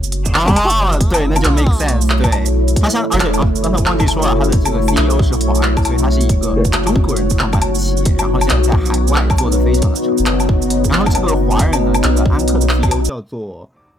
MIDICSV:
0, 0, Header, 1, 4, 480
1, 0, Start_track
1, 0, Tempo, 441176
1, 1814, Time_signature, 4, 2, 24, 8
1, 14250, End_track
2, 0, Start_track
2, 0, Title_t, "Ambient pad"
2, 0, Program_c, 0, 92
2, 0, Note_on_c, 0, 57, 79
2, 0, Note_on_c, 0, 64, 75
2, 0, Note_on_c, 0, 66, 71
2, 0, Note_on_c, 0, 73, 86
2, 7531, Note_off_c, 0, 57, 0
2, 7532, Note_off_c, 0, 64, 0
2, 7562, Note_on_c, 0, 59, 81
2, 7566, Note_on_c, 0, 63, 73
2, 14250, Note_off_c, 0, 59, 0
2, 14250, Note_off_c, 0, 63, 0
2, 14250, Note_off_c, 0, 66, 0
2, 14250, Note_off_c, 0, 73, 0
2, 14250, End_track
3, 0, Start_track
3, 0, Title_t, "Sub bass"
3, 0, Program_c, 1, 38
3, 0, Note_on_c, 1, 30, 94
3, 1562, Note_off_c, 1, 30, 0
3, 1577, Note_on_c, 1, 35, 87
3, 3003, Note_off_c, 1, 35, 0
3, 3403, Note_on_c, 1, 30, 89
3, 3488, Note_off_c, 1, 30, 0
3, 3497, Note_on_c, 1, 28, 85
3, 3721, Note_off_c, 1, 28, 0
3, 3725, Note_on_c, 1, 30, 101
3, 5398, Note_off_c, 1, 30, 0
3, 5411, Note_on_c, 1, 35, 88
3, 6852, Note_on_c, 1, 28, 80
3, 6868, Note_off_c, 1, 35, 0
3, 7078, Note_off_c, 1, 28, 0
3, 7088, Note_on_c, 1, 30, 85
3, 7559, Note_off_c, 1, 30, 0
3, 7570, Note_on_c, 1, 30, 92
3, 9240, Note_off_c, 1, 30, 0
3, 9260, Note_on_c, 1, 35, 90
3, 10685, Note_off_c, 1, 35, 0
3, 11086, Note_on_c, 1, 30, 89
3, 11169, Note_off_c, 1, 30, 0
3, 11175, Note_on_c, 1, 30, 91
3, 11399, Note_off_c, 1, 30, 0
3, 11412, Note_on_c, 1, 30, 97
3, 13081, Note_off_c, 1, 30, 0
3, 13096, Note_on_c, 1, 35, 82
3, 14250, Note_off_c, 1, 35, 0
3, 14250, End_track
4, 0, Start_track
4, 0, Title_t, "Drums"
4, 37, Note_on_c, 9, 82, 43
4, 133, Note_on_c, 9, 46, 69
4, 146, Note_off_c, 9, 82, 0
4, 242, Note_off_c, 9, 46, 0
4, 278, Note_on_c, 9, 82, 60
4, 281, Note_on_c, 9, 36, 65
4, 374, Note_on_c, 9, 39, 101
4, 387, Note_off_c, 9, 82, 0
4, 390, Note_off_c, 9, 36, 0
4, 483, Note_off_c, 9, 39, 0
4, 519, Note_on_c, 9, 77, 62
4, 519, Note_on_c, 9, 82, 32
4, 522, Note_on_c, 9, 36, 106
4, 613, Note_off_c, 9, 77, 0
4, 613, Note_on_c, 9, 46, 77
4, 613, Note_on_c, 9, 77, 64
4, 628, Note_off_c, 9, 82, 0
4, 630, Note_off_c, 9, 36, 0
4, 722, Note_off_c, 9, 46, 0
4, 722, Note_off_c, 9, 77, 0
4, 762, Note_on_c, 9, 82, 60
4, 871, Note_off_c, 9, 82, 0
4, 1004, Note_on_c, 9, 82, 32
4, 1094, Note_on_c, 9, 36, 107
4, 1095, Note_on_c, 9, 46, 73
4, 1113, Note_off_c, 9, 82, 0
4, 1203, Note_off_c, 9, 36, 0
4, 1203, Note_off_c, 9, 46, 0
4, 1240, Note_on_c, 9, 77, 68
4, 1240, Note_on_c, 9, 82, 55
4, 1349, Note_off_c, 9, 77, 0
4, 1349, Note_off_c, 9, 82, 0
4, 1479, Note_on_c, 9, 77, 63
4, 1479, Note_on_c, 9, 82, 48
4, 1571, Note_on_c, 9, 39, 112
4, 1571, Note_on_c, 9, 46, 77
4, 1588, Note_off_c, 9, 77, 0
4, 1588, Note_off_c, 9, 82, 0
4, 1680, Note_off_c, 9, 39, 0
4, 1680, Note_off_c, 9, 46, 0
4, 1713, Note_on_c, 9, 82, 54
4, 1812, Note_on_c, 9, 36, 125
4, 1822, Note_off_c, 9, 82, 0
4, 1920, Note_off_c, 9, 36, 0
4, 1954, Note_on_c, 9, 82, 44
4, 2050, Note_on_c, 9, 46, 71
4, 2063, Note_off_c, 9, 82, 0
4, 2159, Note_off_c, 9, 46, 0
4, 2191, Note_on_c, 9, 82, 62
4, 2283, Note_on_c, 9, 39, 102
4, 2300, Note_off_c, 9, 82, 0
4, 2392, Note_off_c, 9, 39, 0
4, 2436, Note_on_c, 9, 36, 102
4, 2437, Note_on_c, 9, 77, 62
4, 2437, Note_on_c, 9, 82, 32
4, 2528, Note_off_c, 9, 77, 0
4, 2528, Note_on_c, 9, 46, 71
4, 2528, Note_on_c, 9, 77, 66
4, 2545, Note_off_c, 9, 36, 0
4, 2545, Note_off_c, 9, 82, 0
4, 2637, Note_off_c, 9, 46, 0
4, 2637, Note_off_c, 9, 77, 0
4, 2673, Note_on_c, 9, 82, 58
4, 2782, Note_off_c, 9, 82, 0
4, 2916, Note_on_c, 9, 46, 39
4, 2916, Note_on_c, 9, 82, 33
4, 3006, Note_on_c, 9, 36, 110
4, 3008, Note_off_c, 9, 46, 0
4, 3008, Note_on_c, 9, 46, 72
4, 3025, Note_off_c, 9, 82, 0
4, 3115, Note_off_c, 9, 36, 0
4, 3117, Note_off_c, 9, 46, 0
4, 3155, Note_on_c, 9, 82, 61
4, 3264, Note_off_c, 9, 82, 0
4, 3393, Note_on_c, 9, 82, 47
4, 3483, Note_on_c, 9, 39, 116
4, 3483, Note_on_c, 9, 46, 77
4, 3483, Note_on_c, 9, 77, 55
4, 3502, Note_off_c, 9, 82, 0
4, 3592, Note_off_c, 9, 39, 0
4, 3592, Note_off_c, 9, 46, 0
4, 3592, Note_off_c, 9, 77, 0
4, 3631, Note_on_c, 9, 77, 49
4, 3631, Note_on_c, 9, 82, 56
4, 3725, Note_on_c, 9, 36, 121
4, 3740, Note_off_c, 9, 77, 0
4, 3740, Note_off_c, 9, 82, 0
4, 3834, Note_off_c, 9, 36, 0
4, 3868, Note_on_c, 9, 82, 43
4, 3958, Note_on_c, 9, 46, 65
4, 3976, Note_off_c, 9, 82, 0
4, 4067, Note_off_c, 9, 46, 0
4, 4108, Note_on_c, 9, 82, 57
4, 4114, Note_on_c, 9, 36, 64
4, 4197, Note_on_c, 9, 39, 101
4, 4217, Note_off_c, 9, 82, 0
4, 4223, Note_off_c, 9, 36, 0
4, 4306, Note_off_c, 9, 39, 0
4, 4350, Note_on_c, 9, 77, 55
4, 4350, Note_on_c, 9, 82, 32
4, 4354, Note_on_c, 9, 36, 106
4, 4440, Note_off_c, 9, 77, 0
4, 4440, Note_on_c, 9, 46, 69
4, 4440, Note_on_c, 9, 77, 58
4, 4458, Note_off_c, 9, 82, 0
4, 4463, Note_off_c, 9, 36, 0
4, 4548, Note_off_c, 9, 46, 0
4, 4548, Note_off_c, 9, 77, 0
4, 4593, Note_on_c, 9, 82, 57
4, 4702, Note_off_c, 9, 82, 0
4, 4832, Note_on_c, 9, 82, 33
4, 4922, Note_on_c, 9, 46, 70
4, 4928, Note_on_c, 9, 36, 112
4, 4940, Note_off_c, 9, 82, 0
4, 5031, Note_off_c, 9, 46, 0
4, 5037, Note_off_c, 9, 36, 0
4, 5064, Note_on_c, 9, 77, 60
4, 5064, Note_on_c, 9, 82, 56
4, 5173, Note_off_c, 9, 77, 0
4, 5173, Note_off_c, 9, 82, 0
4, 5310, Note_on_c, 9, 77, 62
4, 5310, Note_on_c, 9, 82, 46
4, 5406, Note_on_c, 9, 39, 117
4, 5406, Note_on_c, 9, 46, 75
4, 5419, Note_off_c, 9, 77, 0
4, 5419, Note_off_c, 9, 82, 0
4, 5514, Note_off_c, 9, 39, 0
4, 5514, Note_off_c, 9, 46, 0
4, 5552, Note_on_c, 9, 82, 55
4, 5651, Note_on_c, 9, 36, 123
4, 5660, Note_off_c, 9, 82, 0
4, 5760, Note_off_c, 9, 36, 0
4, 5796, Note_on_c, 9, 82, 41
4, 5884, Note_on_c, 9, 46, 70
4, 5905, Note_off_c, 9, 82, 0
4, 5992, Note_off_c, 9, 46, 0
4, 6038, Note_on_c, 9, 82, 55
4, 6125, Note_on_c, 9, 39, 109
4, 6147, Note_off_c, 9, 82, 0
4, 6233, Note_off_c, 9, 39, 0
4, 6276, Note_on_c, 9, 36, 100
4, 6278, Note_on_c, 9, 77, 55
4, 6278, Note_on_c, 9, 82, 28
4, 6365, Note_off_c, 9, 77, 0
4, 6365, Note_on_c, 9, 46, 73
4, 6365, Note_on_c, 9, 77, 59
4, 6385, Note_off_c, 9, 36, 0
4, 6387, Note_off_c, 9, 82, 0
4, 6474, Note_off_c, 9, 46, 0
4, 6474, Note_off_c, 9, 77, 0
4, 6510, Note_on_c, 9, 82, 55
4, 6619, Note_off_c, 9, 82, 0
4, 6753, Note_on_c, 9, 46, 42
4, 6753, Note_on_c, 9, 82, 32
4, 6847, Note_off_c, 9, 46, 0
4, 6847, Note_on_c, 9, 46, 72
4, 6848, Note_on_c, 9, 36, 113
4, 6862, Note_off_c, 9, 82, 0
4, 6956, Note_off_c, 9, 46, 0
4, 6957, Note_off_c, 9, 36, 0
4, 6994, Note_on_c, 9, 82, 53
4, 7103, Note_off_c, 9, 82, 0
4, 7233, Note_on_c, 9, 82, 46
4, 7234, Note_on_c, 9, 36, 66
4, 7323, Note_on_c, 9, 39, 112
4, 7323, Note_on_c, 9, 46, 74
4, 7323, Note_on_c, 9, 77, 53
4, 7341, Note_off_c, 9, 82, 0
4, 7343, Note_off_c, 9, 36, 0
4, 7432, Note_off_c, 9, 39, 0
4, 7432, Note_off_c, 9, 46, 0
4, 7432, Note_off_c, 9, 77, 0
4, 7472, Note_on_c, 9, 77, 48
4, 7472, Note_on_c, 9, 82, 52
4, 7568, Note_on_c, 9, 36, 113
4, 7580, Note_off_c, 9, 77, 0
4, 7580, Note_off_c, 9, 82, 0
4, 7677, Note_off_c, 9, 36, 0
4, 7711, Note_on_c, 9, 82, 40
4, 7795, Note_on_c, 9, 46, 73
4, 7820, Note_off_c, 9, 82, 0
4, 7904, Note_off_c, 9, 46, 0
4, 7942, Note_on_c, 9, 82, 57
4, 7954, Note_on_c, 9, 36, 63
4, 8041, Note_on_c, 9, 39, 99
4, 8051, Note_off_c, 9, 82, 0
4, 8063, Note_off_c, 9, 36, 0
4, 8150, Note_off_c, 9, 39, 0
4, 8191, Note_on_c, 9, 77, 59
4, 8191, Note_on_c, 9, 82, 29
4, 8194, Note_on_c, 9, 36, 96
4, 8286, Note_off_c, 9, 77, 0
4, 8286, Note_on_c, 9, 46, 76
4, 8286, Note_on_c, 9, 77, 61
4, 8300, Note_off_c, 9, 82, 0
4, 8303, Note_off_c, 9, 36, 0
4, 8395, Note_off_c, 9, 46, 0
4, 8395, Note_off_c, 9, 77, 0
4, 8431, Note_on_c, 9, 82, 54
4, 8540, Note_off_c, 9, 82, 0
4, 8670, Note_on_c, 9, 82, 30
4, 8763, Note_on_c, 9, 46, 73
4, 8769, Note_on_c, 9, 36, 107
4, 8779, Note_off_c, 9, 82, 0
4, 8872, Note_off_c, 9, 46, 0
4, 8878, Note_off_c, 9, 36, 0
4, 8911, Note_on_c, 9, 77, 62
4, 8911, Note_on_c, 9, 82, 55
4, 9019, Note_off_c, 9, 77, 0
4, 9019, Note_off_c, 9, 82, 0
4, 9153, Note_on_c, 9, 77, 61
4, 9153, Note_on_c, 9, 82, 45
4, 9245, Note_on_c, 9, 39, 108
4, 9245, Note_on_c, 9, 46, 83
4, 9262, Note_off_c, 9, 77, 0
4, 9262, Note_off_c, 9, 82, 0
4, 9353, Note_off_c, 9, 39, 0
4, 9353, Note_off_c, 9, 46, 0
4, 9398, Note_on_c, 9, 82, 53
4, 9489, Note_on_c, 9, 36, 116
4, 9506, Note_off_c, 9, 82, 0
4, 9598, Note_off_c, 9, 36, 0
4, 9635, Note_on_c, 9, 82, 39
4, 9726, Note_on_c, 9, 46, 78
4, 9743, Note_off_c, 9, 82, 0
4, 9834, Note_off_c, 9, 46, 0
4, 9874, Note_on_c, 9, 82, 56
4, 9967, Note_on_c, 9, 39, 98
4, 9983, Note_off_c, 9, 82, 0
4, 10076, Note_off_c, 9, 39, 0
4, 10117, Note_on_c, 9, 36, 105
4, 10121, Note_on_c, 9, 77, 58
4, 10121, Note_on_c, 9, 82, 29
4, 10209, Note_off_c, 9, 77, 0
4, 10209, Note_on_c, 9, 46, 82
4, 10209, Note_on_c, 9, 77, 61
4, 10226, Note_off_c, 9, 36, 0
4, 10230, Note_off_c, 9, 82, 0
4, 10318, Note_off_c, 9, 46, 0
4, 10318, Note_off_c, 9, 77, 0
4, 10357, Note_on_c, 9, 82, 55
4, 10466, Note_off_c, 9, 82, 0
4, 10601, Note_on_c, 9, 46, 45
4, 10601, Note_on_c, 9, 82, 31
4, 10684, Note_off_c, 9, 46, 0
4, 10684, Note_on_c, 9, 46, 81
4, 10691, Note_on_c, 9, 36, 99
4, 10709, Note_off_c, 9, 82, 0
4, 10793, Note_off_c, 9, 46, 0
4, 10799, Note_off_c, 9, 36, 0
4, 10832, Note_on_c, 9, 82, 52
4, 10941, Note_off_c, 9, 82, 0
4, 11073, Note_on_c, 9, 82, 45
4, 11164, Note_on_c, 9, 39, 113
4, 11164, Note_on_c, 9, 46, 79
4, 11164, Note_on_c, 9, 77, 55
4, 11182, Note_off_c, 9, 82, 0
4, 11272, Note_off_c, 9, 39, 0
4, 11272, Note_off_c, 9, 46, 0
4, 11272, Note_off_c, 9, 77, 0
4, 11314, Note_on_c, 9, 77, 47
4, 11314, Note_on_c, 9, 82, 49
4, 11413, Note_on_c, 9, 36, 121
4, 11423, Note_off_c, 9, 77, 0
4, 11423, Note_off_c, 9, 82, 0
4, 11521, Note_off_c, 9, 36, 0
4, 11554, Note_on_c, 9, 82, 44
4, 11646, Note_on_c, 9, 46, 80
4, 11663, Note_off_c, 9, 82, 0
4, 11754, Note_off_c, 9, 46, 0
4, 11799, Note_on_c, 9, 82, 59
4, 11800, Note_on_c, 9, 36, 61
4, 11894, Note_on_c, 9, 39, 100
4, 11908, Note_off_c, 9, 82, 0
4, 11909, Note_off_c, 9, 36, 0
4, 12003, Note_off_c, 9, 39, 0
4, 12037, Note_on_c, 9, 77, 61
4, 12037, Note_on_c, 9, 82, 31
4, 12041, Note_on_c, 9, 36, 96
4, 12131, Note_off_c, 9, 77, 0
4, 12131, Note_on_c, 9, 46, 80
4, 12131, Note_on_c, 9, 77, 61
4, 12146, Note_off_c, 9, 82, 0
4, 12150, Note_off_c, 9, 36, 0
4, 12239, Note_off_c, 9, 46, 0
4, 12239, Note_off_c, 9, 77, 0
4, 12277, Note_on_c, 9, 82, 58
4, 12386, Note_off_c, 9, 82, 0
4, 12519, Note_on_c, 9, 82, 31
4, 12613, Note_on_c, 9, 46, 80
4, 12615, Note_on_c, 9, 36, 104
4, 12628, Note_off_c, 9, 82, 0
4, 12722, Note_off_c, 9, 46, 0
4, 12723, Note_off_c, 9, 36, 0
4, 12762, Note_on_c, 9, 77, 67
4, 12762, Note_on_c, 9, 82, 56
4, 12871, Note_off_c, 9, 77, 0
4, 12871, Note_off_c, 9, 82, 0
4, 12997, Note_on_c, 9, 77, 64
4, 12997, Note_on_c, 9, 82, 46
4, 13095, Note_on_c, 9, 39, 110
4, 13095, Note_on_c, 9, 46, 84
4, 13106, Note_off_c, 9, 77, 0
4, 13106, Note_off_c, 9, 82, 0
4, 13204, Note_off_c, 9, 39, 0
4, 13204, Note_off_c, 9, 46, 0
4, 13239, Note_on_c, 9, 82, 53
4, 13335, Note_on_c, 9, 36, 117
4, 13348, Note_off_c, 9, 82, 0
4, 13443, Note_off_c, 9, 36, 0
4, 13481, Note_on_c, 9, 82, 43
4, 13575, Note_on_c, 9, 46, 80
4, 13590, Note_off_c, 9, 82, 0
4, 13684, Note_off_c, 9, 46, 0
4, 13722, Note_on_c, 9, 82, 61
4, 13809, Note_on_c, 9, 39, 101
4, 13831, Note_off_c, 9, 82, 0
4, 13918, Note_off_c, 9, 39, 0
4, 13960, Note_on_c, 9, 77, 63
4, 13960, Note_on_c, 9, 82, 31
4, 13962, Note_on_c, 9, 36, 101
4, 14049, Note_off_c, 9, 77, 0
4, 14049, Note_on_c, 9, 46, 79
4, 14049, Note_on_c, 9, 77, 66
4, 14069, Note_off_c, 9, 82, 0
4, 14071, Note_off_c, 9, 36, 0
4, 14157, Note_off_c, 9, 46, 0
4, 14157, Note_off_c, 9, 77, 0
4, 14195, Note_on_c, 9, 82, 55
4, 14250, Note_off_c, 9, 82, 0
4, 14250, End_track
0, 0, End_of_file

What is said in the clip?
哦，对，那就 make 哦 sense。对，他像，而且哦，刚才忘记说了，他的这个 CEO 是华人，所以他是一个中国人创办的企业，然后现在在海外哦做的非常的成功。然后这个华人呢，这个安克的 CEO 叫做